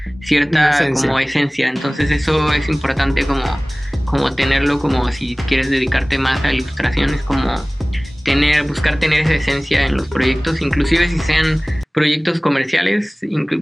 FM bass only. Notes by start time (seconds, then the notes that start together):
0.06 B1
2.00 D2
2.97 F#1
3.93 B1
5.87 D2
6.84 F#1
7.80 B1
9.74 D2
10.71 F#1
11.68 B1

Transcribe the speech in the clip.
cierta esencia. como esencia, entonces eso es importante como, como tenerlo como si quieres dedicarte más a ilustraciones, como tener, buscar tener esa esencia en los proyectos, inclusive si sean proyectos comerciales,